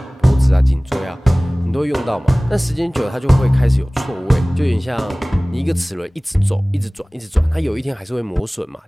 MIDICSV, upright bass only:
0, 0, Header, 1, 2, 480
1, 0, Start_track
1, 0, Tempo, 338219
1, 341, Time_signature, 3, 2, 24, 8
1, 11921, End_track
2, 0, Start_track
2, 0, Title_t, "Upright bass"
2, 0, Program_c, 0, 32
2, 332, Note_on_c, 0, 36, 80
2, 960, Note_off_c, 0, 36, 0
2, 1793, Note_on_c, 0, 41, 83
2, 2420, Note_off_c, 0, 41, 0
2, 3239, Note_on_c, 0, 34, 88
2, 3863, Note_off_c, 0, 34, 0
2, 4670, Note_on_c, 0, 36, 80
2, 5290, Note_off_c, 0, 36, 0
2, 6107, Note_on_c, 0, 41, 81
2, 6734, Note_off_c, 0, 41, 0
2, 7556, Note_on_c, 0, 41, 84
2, 8185, Note_off_c, 0, 41, 0
2, 9007, Note_on_c, 0, 43, 73
2, 9630, Note_off_c, 0, 43, 0
2, 10445, Note_on_c, 0, 39, 87
2, 11056, Note_off_c, 0, 39, 0
2, 11863, Note_on_c, 0, 36, 78
2, 11921, Note_off_c, 0, 36, 0
2, 11921, End_track
0, 0, End_of_file